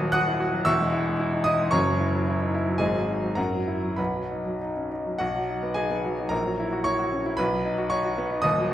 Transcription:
Already playing: D#1 D#2 F#4 D#5 B5 D#6
0.00 F#3
0.12 F#4 F#5 D#6 F#6
0.28 E4
0.40 F#4
0.53 F#3
0.65 E1 E2 E5 C#6 E6
0.80 G#3
0.92 E4
1.05 G#3
1.20 E4
1.33 D#4
1.44 E4 D#5 D#6
1.59 G#3
1.71 F#1 F#2 C#5 A#5 C#6
1.87 F#3
2.00 E4
2.14 F#3
2.28 E4
2.41 D#4
2.54 E4
2.68 F#3
2.78 G#1 G#2 G#4 D#5 G#5
2.94 F#3
3.08 D#4
3.22 F#3
3.35 F#2 A#4 F#5 A#5
3.53 F#3
3.68 E4
3.83 F#3
3.96 B1 B4 F#5 B5
4.15 F#3
4.31 D#4
4.46 F#3
4.62 D#4
4.77 C#4
4.91 D#4
5.06 F#3
5.18 B1 F#4 F#5
5.35 F#3
5.49 D#4
5.63 B3
5.74 D#4 G#4 G#5
5.91 B3
6.04 F#3
6.18 D#4
6.29 A#1 A#4 A#5
6.45 F#3
6.60 E4
6.73 F#4
6.84 E4 C#5 C#6
6.99 F#4
7.13 C#4
7.26 E4
7.37 B1 B4 B5
7.53 F#3
7.65 D#4
7.78 F#4
7.90 D#4 C#5 C#6
8.04 F#4
8.18 B3
8.31 D#4
8.42 D#1 D#2 D#5 D#6
8.58 F#3

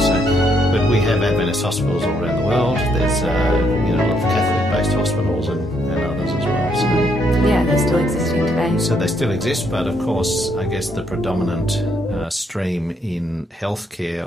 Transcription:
Already playing: A1 A2 C#4 A4 E5 E6
0.10 E4 A4
0.26 F#1 F#2 C#4 A4 F#5 F#6
0.44 C#4
0.60 D#4 A4
0.76 G#1 G#2 C#4 G#4 D#5 D#6
0.93 C#4
1.10 D#4 G#4
1.26 G#1 G#2 C4 G#4 C5
1.43 C4
1.51 G#4
1.60 D#4 G#4
1.76 C#2 C#3 G#3 E4 C#5
1.93 G#3
2.01 D#4 G#4 D#5
2.10 G#4
2.26 G#1 E4 E5
2.43 G#4
2.49 F#4 G#4 F#5
2.59 E4
2.74 B1 B2 D#4 G#4 D#5 G#5
2.92 G#3
2.99 D#4 G#4 B4 D#5
3.08 G#4
3.23 B1 B3 G#4 B4 D#5
3.41 G#4
3.50 G#4 B4
3.58 D#4
3.73 A1 A2 A3 C#4 A4
3.90 A3
3.97 E4 A4 C#5 E5
4.07 C#4 C#5
4.22 F#1 F#2 F#4 C#5 F#5
4.39 A3
4.47 A4 C#5
4.56 C#5
4.71 G#1 G#2 G#3 C4 D#4 C5 D#5
4.88 G#3
4.96 G#4 C5
5.04 G#4
5.20 D#2 C4 C5
5.38 G#4
5.46 G#3 G#4 C5
5.54 C4
5.70 C#2 C#3 G#3 C#4 C#5
5.87 C#4
5.95 D#4 G#4 C#5 D#5
6.03 G#4
6.19 G#1 E4 E5 G#5
6.36 C#5
6.45 F#4 G#4 C#5 F#5
6.52 G#4
6.68 B1 B2 D#4 G#4 B4 G#5
6.85 G#3
6.95 G#4 D#5
7.18 B1 B3 B4 D#5
7.35 G#4
7.43 G#4 D#5
7.50 D#4
7.66 D2 D3 A3 D4 F4 D5
7.83 B3
7.92 C4 A4 C5 F5
8.00 F4 A4
8.16 E1 E2 E3 G#3 B3 E4 B4 D5
8.33 E4
8.41 G#4 E5
8.50 E4 G#4
8.66 A1 A2 A3 C4 A4 C5
8.83 C4
8.90 C5 E5
8.99 A4
9.15 E1 E4 E5
9.33 C5
9.40 D4 C5 E5
9.48 A2 A4
9.53 C4
9.57 E4
9.62 C4 A4
9.66 A1 A2
9.91 A3 C5 E5
10.14 E1 E2 A4
10.39 A3 C5 E5
10.46 A2
10.51 D4
10.55 F4
10.60 A1 G4 A4
10.65 A2
10.89 A3 E4 D5 F5
11.13 A1 A2 F4
11.37 A3 E4 D5 F5
11.44 G#2
11.49 D4
11.53 E4
11.58 D4 B4
11.62 G#1 G#2
11.86 B3 E5
12.04 C5
12.10 G#1 G#2 B4

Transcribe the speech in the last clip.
So but we have Adventist hospitals all around the world. There's uh, you know a lot of Catholic-based hospitals and, and others as well. So mm. yeah, they're still existing today. So they still exist, but of course, I guess the predominant uh, stream in healthcare